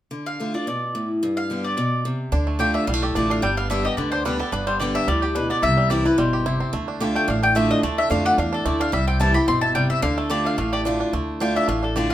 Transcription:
0.11 steel-string acoustic guitar D3
0.26 mandolin F5
0.40 steel-string acoustic guitar D3 A3 D4 F4
0.54 steel-string acoustic guitar D4 F4, mandolin D5
0.67 steel-string acoustic guitar B2, mandolin D5
0.95 steel-string acoustic guitar A2
1.23 steel-string acoustic guitar G2
1.37 mandolin F5
1.50 steel-string acoustic guitar D3 G3 B3 G4
1.64 mandolin D5
1.77 steel-string acoustic guitar B2, mandolin D5
2.05 steel-string acoustic guitar C3
2.32 upright bass D2, steel-string acoustic guitar D3, five-string banjo D4
2.47 five-string banjo A3
2.59 steel-string acoustic guitar D3 A3 D4 F4, five-string banjo G4, mandolin G5
2.74 five-string banjo D4, mandolin E5
2.87 upright bass B1, steel-string acoustic guitar A2, five-string banjo G3, mandolin F5
2.94 five-string banjo A3
3.02 five-string banjo G4, mandolin A4
3.15 upright bass A1, steel-string acoustic guitar D3 A3 D4 F4, five-string banjo D4, mandolin D5
3.30 five-string banjo D4, mandolin F5
3.42 upright bass G1, steel-string acoustic guitar G2, five-string banjo G3, mandolin G5
3.57 five-string banjo B3, mandolin F5
3.70 steel-string acoustic guitar D3 G3 B3 G4, five-string banjo D4, mandolin E5
3.85 steel-string acoustic guitar B3 G4, five-string banjo G4, mandolin D#5
3.97 upright bass D2, steel-string acoustic guitar D3, five-string banjo B3, mandolin D5
4.12 five-string banjo D4, mandolin C5
4.25 steel-string acoustic guitar D3 G3 B3 G4, five-string banjo G3, mandolin B4
4.39 five-string banjo B3, steel-string acoustic guitar B3 G4, mandolin A4
4.52 upright bass G1, steel-string acoustic guitar G2, five-string banjo D4, mandolin B4
4.67 five-string banjo G3, mandolin C5
4.80 steel-string acoustic guitar D3 G3 B3 G4, five-string banjo G4, mandolin D5
4.95 five-string banjo D4, mandolin E5
5.07 upright bass D2, steel-string acoustic guitar A2, five-string banjo G3, mandolin D5
5.22 five-string banjo G4, mandolin G4
5.35 steel-string acoustic guitar B2, five-string banjo D4, mandolin B4
5.50 five-string banjo B3, mandolin D5
5.62 upright bass C2, steel-string acoustic guitar C3, five-string banjo E4, mandolin E5
5.77 five-string banjo G3
5.90 steel-string acoustic guitar E3 G3 C4 E4, five-string banjo G4, mandolin D5
6.05 steel-string acoustic guitar C4 E4, five-string banjo E4, mandolin B4
6.18 upright bass G1, steel-string acoustic guitar B2, five-string banjo G3, mandolin C5
6.33 five-string banjo G4
6.46 steel-string acoustic guitar C3, five-string banjo E4
6.60 five-string banjo C4
6.73 upright bass D2, steel-string acoustic guitar D3, five-string banjo A3
6.88 five-string banjo D4
7.00 steel-string acoustic guitar D3 A3 D4 F4, five-string banjo G4
7.16 five-string banjo A3, mandolin G5
7.28 upright bass A1, steel-string acoustic guitar A2, five-string banjo D4, mandolin F5
7.43 five-string banjo D4, mandolin G5
7.55 steel-string acoustic guitar D3 A3 D4 F4, five-string banjo A3, mandolin E5
7.71 five-string banjo D4, mandolin D#5
7.83 upright bass D2, steel-string acoustic guitar D3, five-string banjo A3, mandolin D5
7.98 five-string banjo D4, mandolin E5
8.10 upright bass F2, steel-string acoustic guitar D3 A3 D4 F4, five-string banjo D4, mandolin F5
8.25 five-string banjo G4, mandolin F#5
8.38 upright bass E2, steel-string acoustic guitar A2, five-string banjo D4, mandolin F5
8.53 five-string banjo D4, mandolin A4
8.65 upright bass D2, steel-string acoustic guitar D3, five-string banjo A3, mandolin D5
8.80 five-string banjo D4, mandolin F5
8.92 upright bass C2, steel-string acoustic guitar C3, five-string banjo G3, mandolin E5
9.08 five-string banjo C4, mandolin G5
9.20 steel-string acoustic guitar E3 G3 C4 E4, five-string banjo E4, mandolin A5
9.34 steel-string acoustic guitar C4 E4, five-string banjo G4, mandolin B5
9.48 upright bass G1, steel-string acoustic guitar B2, five-string banjo C4, mandolin C6
9.61 five-string banjo E4, mandolin A5
9.75 steel-string acoustic guitar C3, five-string banjo G3, mandolin G5
9.90 five-string banjo C4, mandolin E5
10.02 upright bass D2, steel-string acoustic guitar D3, five-string banjo D4, mandolin F5
10.18 five-string banjo A3, mandolin A4
10.30 steel-string acoustic guitar D3 A3 D4 F4, five-string banjo G4, mandolin D5
10.45 five-string banjo D4, mandolin F5
10.58 upright bass A1, steel-string acoustic guitar A2, five-string banjo A3, mandolin F5
10.73 five-string banjo G4, mandolin D5
10.85 steel-string acoustic guitar D3 A3 D4 F4, five-string banjo D4
11.00 five-string banjo D4
11.13 upright bass D2, steel-string acoustic guitar D3, five-string banjo A3
11.40 steel-string acoustic guitar D3 A3 D4 F4, five-string banjo D4, mandolin G5
11.56 five-string banjo D4, mandolin E5
11.68 upright bass A1, steel-string acoustic guitar A2, five-string banjo A3, mandolin F5
11.83 five-string banjo D4, mandolin A4
11.96 steel-string acoustic guitar D3 A3 D4 F4, five-string banjo G4, mandolin D5
12.10 five-string banjo A3, mandolin F5

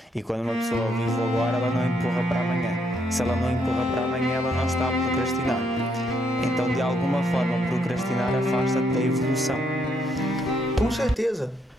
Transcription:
0.45 cello A#3
0.74 steel-string acoustic guitar A#2 F4
0.93 cello A#3
1.06 steel-string acoustic guitar A#3, cello C4
1.37 steel-string acoustic guitar F3
1.69 cello F3, steel-string acoustic guitar C4
2.00 steel-string acoustic guitar A#2
2.31 steel-string acoustic guitar A#3
2.62 steel-string acoustic guitar F3
2.94 steel-string acoustic guitar F2, cello A3
3.25 steel-string acoustic guitar F2 F4
3.43 cello A3
3.56 steel-string acoustic guitar A3, cello C4
3.89 steel-string acoustic guitar G3
4.20 steel-string acoustic guitar C4, cello C4
4.51 steel-string acoustic guitar F2
5.13 steel-string acoustic guitar G3
5.45 cello A#3, steel-string acoustic guitar F4
5.76 steel-string acoustic guitar A#2 F4
5.94 cello A#3
6.08 steel-string acoustic guitar A#3, cello C4
6.39 steel-string acoustic guitar F3
6.70 cello F3, steel-string acoustic guitar C4
7.01 steel-string acoustic guitar A#2
7.33 steel-string acoustic guitar A#3
7.64 steel-string acoustic guitar F3
7.96 cello G3, steel-string acoustic guitar F4
8.28 steel-string acoustic guitar C3 G4
8.44 cello G3
8.58 steel-string acoustic guitar C4
8.90 steel-string acoustic guitar D#3, cello F3
9.21 cello D#3, steel-string acoustic guitar D4
9.53 steel-string acoustic guitar C3
9.84 steel-string acoustic guitar C4
10.16 steel-string acoustic guitar D#3, cello G3
10.46 cello C4, steel-string acoustic guitar G4
10.78 steel-string acoustic guitar A#2, cello A#3, kick
11.09 steel-string acoustic guitar C4, kick

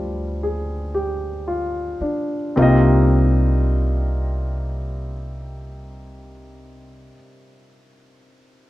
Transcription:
Already playing: upright bass D2, grand piano D3 F3 G3 G#3 B3 F4 B4 D5
0.43 grand piano G#4
0.94 grand piano G4
1.47 grand piano F4
2.01 grand piano D4, muted upright bass stroke
2.56 upright bass C2, grand piano C3 G3 A#3 C4 D#4 F4
2.62 grand piano D#5

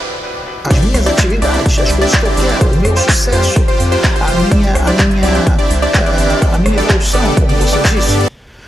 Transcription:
Already playing: swell
0.00 grand piano B2 G3 D4 E4 B4
0.22 grand piano B2 G3 D4 E4 B4
0.46 grand piano B2 G3 D4 E4 B4
0.71 analog synth pad D3 G3 C4 E4, supersaw synth C4 D4 E4 G4 D5, synth pluck D5, kick, closed hi-hat, crash
0.82 closed hi-hat
0.94 sub bass C2, cross-stick, open hi-hat
1.06 supersaw synth C4 D4 E4 G4 D5, synth pluck D5, closed hi-hat
1.18 kick, clap, closed hi-hat
1.30 closed hi-hat
1.42 sub bass C2, supersaw synth C4 D4 E4 G4 D5, synth pluck D5, open hi-hat
1.54 closed hi-hat
1.66 kick, closed hi-hat
1.78 supersaw synth C4 D4 E4 G4 D5, synth pluck D5, closed hi-hat
1.90 sub bass C2, open hi-hat
2.01 supersaw synth C4 D4 E4 G4 D5, synth pluck D5, closed hi-hat
2.13 kick, clap, closed hi-hat
2.25 supersaw synth C4 D4 E4 G4 D5, synth pluck D5, closed hi-hat
2.37 sub bass G1, open hi-hat
2.49 closed hi-hat
2.61 analog synth pad F3 G4, supersaw synth F4 G4 C5, synth pluck C5, kick, closed hi-hat
2.73 closed hi-hat
2.85 sub bass F2, cross-stick, open hi-hat
2.97 supersaw synth F4 G4 C5, synth pluck C5, closed hi-hat
3.09 kick, clap, closed hi-hat
3.21 closed hi-hat
3.32 sub bass F2, supersaw synth F4 G4 C5, synth pluck C5, open hi-hat
3.44 closed hi-hat
3.56 kick, closed hi-hat
3.68 supersaw synth F4 G4 C5, synth pluck C5, closed hi-hat
3.80 sub bass F2, open hi-hat
3.92 supersaw synth F4 G4 C5, synth pluck C5, closed hi-hat
4.04 kick, clap, closed hi-hat
4.16 supersaw synth F4 G4 C5, synth pluck C5, closed hi-hat
4.28 sub bass F1, open hi-hat
4.40 closed hi-hat
4.51 analog synth pad D3 E4, supersaw synth C4 D4 E4 G4 D5, synth pluck D5, kick, closed hi-hat
4.63 closed hi-hat
4.75 sub bass C2, cross-stick, open hi-hat
4.87 supersaw synth C4 D4 E4 G4 D5, synth pluck D5, closed hi-hat
4.99 kick, clap, closed hi-hat
5.11 closed hi-hat
5.23 sub bass C2, supersaw synth C4 D4 E4 G4 D5, synth pluck D5, open hi-hat
5.35 closed hi-hat
5.47 kick, closed hi-hat
5.59 supersaw synth C4 D4 E4 G4 D5, synth pluck D5, closed hi-hat
5.70 sub bass C2, open hi-hat
5.82 supersaw synth C4 D4 E4 G4 D5, synth pluck D5, closed hi-hat
5.94 kick, clap, closed hi-hat
6.06 supersaw synth C4 D4 E4 G4 D5, synth pluck D5, closed hi-hat
6.18 sub bass G1, open hi-hat
6.30 closed hi-hat
6.42 analog synth pad A3 B3 G4, supersaw synth B3 D4 G4 A4 D5, synth pluck D5, kick, closed hi-hat
6.54 closed hi-hat
6.66 sub bass G1, cross-stick, open hi-hat
6.78 supersaw synth B3 D4 G4 A4 D5, synth pluck D5, closed hi-hat
6.89 kick, clap, closed hi-hat
7.01 closed hi-hat
7.13 sub bass G1, supersaw synth B3 D4 G4 A4 D5, synth pluck D5, open hi-hat
7.25 closed hi-hat
7.37 kick, closed hi-hat
7.49 supersaw synth B3 D4 G4 A4 D5, synth pluck D5, closed hi-hat
7.61 sub bass G1, open hi-hat
7.73 supersaw synth B3 D4 G4 A4 D5, synth pluck D5, closed hi-hat
7.85 kick, clap, closed hi-hat
7.97 supersaw synth B3 D4 G4 A4 D5, synth pluck D5, closed hi-hat
8.09 sub bass G2, open hi-hat
8.21 closed hi-hat

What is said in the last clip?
as minhas atividades, as coisas que eu quero, o meu sucesso, a minha, a minha, uh, a minha evolução, como você disse.